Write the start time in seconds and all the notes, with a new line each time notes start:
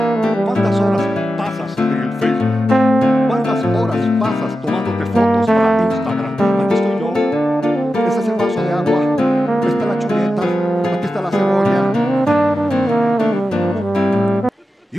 Already playing: E3 A#3 D4 G4
0.16 A3
0.23 A#3 D4 G4
0.36 G3
0.55 A2 G3 C#4 E4
0.98 G3 C#4 E4
1.16 E3
1.45 G3 C#4 E4
1.77 D3 A3 C4 F4
2.21 A3 C4 F4
2.40 A2
2.69 A3 C4 F4
3.01 D3 A3 C4 F4
3.31 A#3
3.44 A3 C4 F4
3.63 A2 F3
3.92 A3 C4 F4
4.24 C3 G3 A#3 D#4
4.67 G3 A#3 D#4
4.85 G2
5.15 G3 A#3 D#4
5.47 F2 D#3 A3 C4
5.90 D#3 A3 C4
6.09 C3
6.38 D#3 G3 A3 C4
6.70 G3 A#3 F4 A4
7.01 A#3
7.14 A#3 C4 F4 A4
7.32 D3 D4
7.62 A#3 D4 F4 A4
7.76 C4
7.94 G3 A#3 F4 A4
8.24 A3
8.38 G3 A#3 F4 A4
8.56 D3 F3
8.85 A#3 D4 F4 A4
9.18 D3 G#3 C4 F4
9.47 A#3
9.62 G#3 C4 F4
9.80 D3
10.09 G#3 C4 F4
10.41 F3 G3 B3 F4 G#4
10.84 B3 F4 G#4
11.03 D3
11.32 G3 B3 F4 G#4
11.65 C3 D#3 A#3 D4
11.94 D#3 A#3 D4
12.09 C4
12.26 G2 D#3 A#3 D4
12.57 D4
12.70 D#3 A#3 C4 D4
12.87 C3 A#3
13.18 D#3 A3 A#3 D4
13.33 G3
13.51 G2 D#3 F3 A#3 D4
13.74 A3
13.81 G3
13.95 G3 C4 E4
14.12 A2
14.43 B3